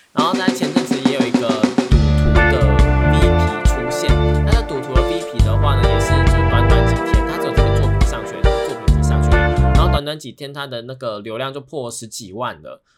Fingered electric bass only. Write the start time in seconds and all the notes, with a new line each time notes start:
1.93 D2
2.62 C2
2.80 C2
3.05 D2
3.23 E2
4.10 D2
5.40 G1
6.10 F1
6.28 F1
6.53 G1
6.71 A1
7.58 G1
8.89 D2
9.58 C2
9.76 C2